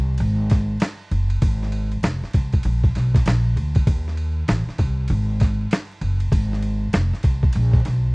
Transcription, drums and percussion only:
0.18 ride
0.50 kick, snare, ride
0.80 snare, hi-hat pedal, ride
1.11 ride
1.30 ride
1.42 kick, ride
1.63 snare
1.72 ride
1.92 ride
2.03 snare, hi-hat pedal, ride
2.24 snare
2.33 kick, ride
2.53 kick, ride
2.63 ride
2.84 kick
2.95 snare, ride
3.14 kick, snare, ride
3.26 snare, hi-hat pedal, ride
3.57 ride
3.75 kick, ride
3.87 kick, ride
4.08 snare
4.17 ride
4.48 snare, hi-hat pedal, ride
4.69 snare
4.78 kick, ride
5.08 ride
5.40 kick, snare, ride
5.71 snare, hi-hat pedal, ride
6.01 ride
6.20 ride
6.32 kick, ride
6.53 snare
6.62 ride
6.93 snare, hi-hat pedal, ride
7.13 snare
7.23 kick, ride
7.43 kick
7.53 ride
7.73 kick
7.85 snare, ride

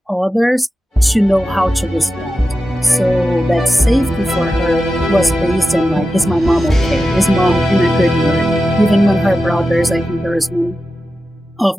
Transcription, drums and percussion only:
0.96 taiko
1.67 taiko
2.39 taiko
3.09 taiko
3.80 taiko
4.04 taiko low
4.52 taiko
5.00 taiko low
5.24 taiko
5.48 taiko low
5.96 taiko high
6.20 taiko low-mid
6.46 taiko low
6.69 concert bass drum, taiko, crash

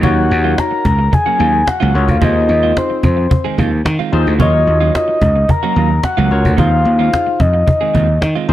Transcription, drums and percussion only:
0.03 cajon bass
0.30 cajon slap
0.45 cajon slap
0.58 cajon slap
0.85 cajon bass
1.00 cajon slap
1.13 cajon bass
1.28 cajon slap
1.40 cajon slap
1.55 cajon slap
1.67 cajon slap
1.94 cajon slap
2.08 cajon bass
2.22 cajon bass
2.37 cajon slap
2.49 cajon slap
2.64 cajon slap
2.77 cajon slap
2.91 cajon slap
3.03 cajon bass
3.19 cajon slap
3.31 cajon bass
3.46 cajon slap
3.58 cajon bass
3.73 cajon slap
3.86 cajon slap
4.01 cajon slap
4.28 cajon slap
4.40 cajon bass
4.67 cajon slap
4.82 cajon slap
4.95 cajon slap
5.22 cajon bass
5.36 cajon slap
5.49 cajon bass
5.77 cajon slap
5.91 cajon slap
6.04 cajon slap
6.31 cajon slap
6.45 cajon bass
6.58 cajon bass
6.85 cajon slap
7.00 cajon slap
7.13 cajon slap
7.40 cajon bass
7.55 cajon slap
7.68 cajon bass
7.95 cajon bass
8.09 cajon slap
8.22 cajon slap
8.49 cajon slap

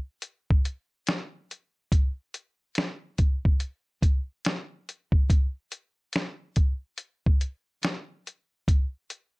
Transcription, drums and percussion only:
0.22 closed hi-hat
0.51 kick
0.65 closed hi-hat
1.07 finger snap, snare, closed hi-hat
1.51 closed hi-hat
1.92 kick, closed hi-hat
2.34 closed hi-hat
2.75 finger snap, snare, closed hi-hat
3.18 kick, closed hi-hat
3.45 kick
3.60 closed hi-hat
4.02 kick, closed hi-hat
4.45 finger snap, snare, closed hi-hat
4.89 closed hi-hat
5.12 kick
5.30 kick, closed hi-hat
5.72 closed hi-hat
6.13 finger snap, snare, closed hi-hat
6.56 kick, closed hi-hat
6.98 closed hi-hat
7.26 kick
7.41 closed hi-hat
7.83 finger snap, snare, closed hi-hat
8.27 closed hi-hat
8.68 kick, closed hi-hat
9.10 closed hi-hat

